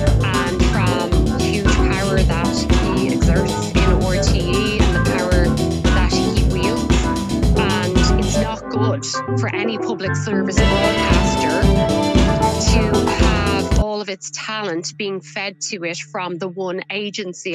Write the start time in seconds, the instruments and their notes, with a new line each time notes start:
0.07 fingered electric bass A1, tine electric piano A2 E3, muted clean electric guitar stroke, kick, closed hi-hat, muted conga
0.19 clean electric guitar C4 G4 B4, tine electric piano C4 G4, closed hi-hat
0.33 tine electric piano B3 C4 G4, clean electric guitar C4 G4 B4, closed hi-hat, muted conga
0.46 fingered electric bass C2, muted clean electric guitar stroke, closed hi-hat
0.60 tine electric piano C4 G4, muted clean electric guitar stroke, kick, snare, high conga
0.73 fingered electric bass A1, tine electric piano A2 E3, clean electric guitar C4 G4 C5, closed hi-hat
0.86 fingered electric bass A2, tine electric piano B3 C4 G4, muted clean electric guitar stroke, closed hi-hat
0.99 muted clean electric guitar stroke, closed hi-hat
1.11 fingered electric bass D2, tine electric piano E4 F#4, muted clean electric guitar stroke, kick, closed hi-hat, muted conga
1.26 tine electric piano D3 A3, clean electric guitar C4 F#4 B4, closed hi-hat
1.38 fingered electric bass E2, tine electric piano E4 F#4, muted clean electric guitar stroke, closed hi-hat
1.52 muted clean electric guitar stroke, closed hi-hat
1.64 fingered electric bass D2, clean electric guitar C4 F#4 B4, kick, snare, high conga
1.78 tine electric piano C4 E4 F#4, muted clean electric guitar stroke, kick, closed hi-hat
1.90 fingered electric bass B1, muted clean electric guitar stroke, open hi-hat, high conga
2.04 tine electric piano D3 A3, clean electric guitar C4 F#4 A4, closed hi-hat
2.17 fingered electric bass C2, tine electric piano C3 G3, muted clean electric guitar stroke, kick, closed hi-hat, muted conga
2.30 clean electric guitar E4 G4 B4, closed hi-hat
2.43 tine electric piano B3 D4 E4, clean electric guitar E4 G4 B4, closed hi-hat, muted conga
2.56 fingered electric bass D2, tine electric piano D4 E4, muted clean electric guitar stroke, closed hi-hat
2.69 kick, snare, high conga
2.82 fingered electric bass C2, tine electric piano B3 D4 E4, clean electric guitar E4 G4 B4, closed hi-hat
2.95 fingered electric bass C3, tine electric piano C3 G3, muted clean electric guitar stroke, closed hi-hat
3.08 tine electric piano B3 D4 E4, muted clean electric guitar stroke, closed hi-hat
3.22 fingered electric bass E2, muted clean electric guitar stroke, kick, closed hi-hat, muted conga, low conga
3.35 tine electric piano G#3 D4 F#4, clean electric guitar D4 G#4 B4, closed hi-hat
3.48 fingered electric bass G#2, clean electric guitar D4 G#4 B4, closed hi-hat
3.61 tine electric piano E3, muted clean electric guitar stroke, closed hi-hat
3.75 fingered electric bass E2, tine electric piano E3, clean electric guitar D4 G#4 B4, kick, snare, high conga
3.87 tine electric piano G#3 D4 F#4, muted clean electric guitar stroke, kick, closed hi-hat
4.01 fingered electric bass G#1, tine electric piano D4 F#4, muted clean electric guitar stroke, open hi-hat, high conga
4.13 clean electric guitar D4 G#4 D5, closed hi-hat, high conga
4.27 fingered electric bass A1, tine electric piano A2 E3, muted clean electric guitar stroke, kick, closed hi-hat, muted conga
4.39 tine electric piano C4 G4, clean electric guitar C4 G4 B4, closed hi-hat
4.53 tine electric piano B3 C4 G4, clean electric guitar C4 G4 B4, closed hi-hat, muted conga
4.66 fingered electric bass C2, muted clean electric guitar stroke, closed hi-hat
4.79 tine electric piano C4 G4, kick, snare, high conga
4.92 fingered electric bass A1, tine electric piano A2 E3, clean electric guitar C4 G4 C5, closed hi-hat
5.05 fingered electric bass A2, tine electric piano B3 C4 G4, muted clean electric guitar stroke, closed hi-hat
5.18 muted clean electric guitar stroke, closed hi-hat
5.31 fingered electric bass D2, tine electric piano E4 F#4, muted clean electric guitar stroke, kick, closed hi-hat, muted conga
5.44 tine electric piano D3 A3, clean electric guitar C4 F#4 B4, closed hi-hat
5.57 fingered electric bass E2, tine electric piano E4 F#4, closed hi-hat
5.71 muted clean electric guitar stroke, closed hi-hat
5.84 fingered electric bass D2, clean electric guitar C4 F#4 B4, kick, snare, high conga
5.97 muted clean electric guitar stroke, kick, closed hi-hat
6.11 fingered electric bass B1, tine electric piano C4 E4 F#4, muted clean electric guitar stroke, open hi-hat, high conga
6.23 clean electric guitar C4 F#4 A4, closed hi-hat, high conga
6.36 fingered electric bass C2, tine electric piano C3 G3, muted clean electric guitar stroke, kick, closed hi-hat, muted conga
6.50 clean electric guitar E4 G4 B4, closed hi-hat
6.63 tine electric piano B3 D4 E4, clean electric guitar E4 G4 B4, closed hi-hat, muted conga
6.76 fingered electric bass D2, tine electric piano D4 E4, muted clean electric guitar stroke, closed hi-hat
6.89 muted clean electric guitar stroke, kick, snare, high conga
7.02 fingered electric bass C2, tine electric piano B3 D4 E4, clean electric guitar E4 G4 B4, closed hi-hat
7.15 tine electric piano C3 G3, muted clean electric guitar stroke, closed hi-hat
7.29 fingered electric bass D2, tine electric piano B3 D4 E4, muted clean electric guitar stroke, closed hi-hat
7.41 fingered electric bass E2, muted clean electric guitar stroke, kick, closed hi-hat, muted conga, low conga
7.55 tine electric piano G#3 D4 F#4, clean electric guitar D4 G#4 B4, closed hi-hat
7.68 fingered electric bass G#2, clean electric guitar D4 G#4 B4, closed hi-hat
7.83 tine electric piano E3, muted clean electric guitar stroke, closed hi-hat
7.95 fingered electric bass E2, tine electric piano E3, clean electric guitar D4 G#4 B4, kick, snare, high conga
8.07 tine electric piano G#3 D4 F#4, muted clean electric guitar stroke, kick, closed hi-hat
8.21 fingered electric bass G#1, tine electric piano D4 F#4, muted clean electric guitar stroke, open hi-hat, high conga
8.34 clean electric guitar D4 G#4 D5, closed hi-hat, high conga
8.48 muted clean electric guitar stroke
8.62 tine electric piano C4 G4, clean electric guitar C4 G4 B4
8.75 tine electric piano A2 B3 C4 G4, clean electric guitar C4 G4 B4
8.89 muted clean electric guitar stroke
9.01 tine electric piano C4 G4, muted clean electric guitar stroke
9.14 clean electric guitar C4 G4 C5
9.27 tine electric piano A2 B3 C4 G4, muted clean electric guitar stroke
9.39 muted clean electric guitar stroke
9.53 tine electric piano E4 F#4, muted clean electric guitar stroke
9.64 clean electric guitar C4 F#4 B4
9.79 tine electric piano E4 F#4, muted clean electric guitar stroke
9.93 muted clean electric guitar stroke
10.05 tine electric piano G2 D3, clean electric guitar C4 F4 A4
10.20 muted clean electric guitar stroke
10.32 tine electric piano G3 C4 F4 A4, muted clean electric guitar stroke
10.45 clean electric guitar C4 F4 G4, tine electric piano F4 A4
10.56 fingered electric bass C2, tonewheel organ C3 G3 A3 D4 E4, tine electric piano C3 G3, clean electric guitar D4 E4 A4, string section E4 E5, kick, crash, muted conga
10.70 muted clean electric guitar stroke, closed hi-hat
10.83 tine electric piano D4 E4 A4, muted clean electric guitar stroke, closed hi-hat, muted conga
10.96 fingered electric bass D2, clean electric guitar D4 E4 B4, tine electric piano E4 A4, closed hi-hat
11.09 tine electric piano C3 G3, string section A4 A5, muted clean electric guitar stroke, kick, snare, high conga
11.23 fingered electric bass C2, snare, closed hi-hat
11.36 fingered electric bass C3, tine electric piano D4 E4 A4, closed hi-hat, muted conga
11.49 tine electric piano E4 A4, muted clean electric guitar stroke, closed hi-hat
11.61 fingered electric bass E2, tine electric piano C3 G3, string section G4 G5, muted clean electric guitar stroke, kick, closed hi-hat, muted conga, low conga
11.74 clean electric guitar D4 E4 A4, string section E4 E5, closed hi-hat
11.88 fingered electric bass G2, tine electric piano D4 E4 A4, string section D4 D5, muted clean electric guitar stroke, closed hi-hat
12.01 tine electric piano E4 A4, muted clean electric guitar stroke, closed hi-hat
12.14 fingered electric bass E2, tine electric piano C3 G3, muted clean electric guitar stroke, kick, snare, high conga
12.27 clean electric guitar D4 E4 A4, closed hi-hat
12.40 fingered electric bass E1, clean electric guitar D4 E4 A4, tine electric piano D4 E4 A4, open hi-hat, high conga
12.53 tine electric piano E4 A4, muted clean electric guitar stroke, closed hi-hat, high conga
12.66 fingered electric bass F1, tonewheel organ F3 C4 G4 A4 B4, tine electric piano F3, clean electric guitar B3 E4 A4, kick, closed hi-hat, muted conga
12.80 muted clean electric guitar stroke, closed hi-hat
12.92 tine electric piano B3 E4 G4 A4, muted clean electric guitar stroke, closed hi-hat, muted conga
13.06 fingered electric bass G1, clean electric guitar B3 E4 B4, tine electric piano G4 A4, closed hi-hat
13.19 tine electric piano F3, muted clean electric guitar stroke, kick, snare, high conga
13.32 fingered electric bass F1, muted clean electric guitar stroke, snare
13.45 fingered electric bass F2, tine electric piano B3 E4 G4 A4, closed hi-hat
13.57 tine electric piano G4 A4, muted clean electric guitar stroke, closed hi-hat
13.71 fingered electric bass C2, tine electric piano F3, muted clean electric guitar stroke, kick, closed hi-hat, muted conga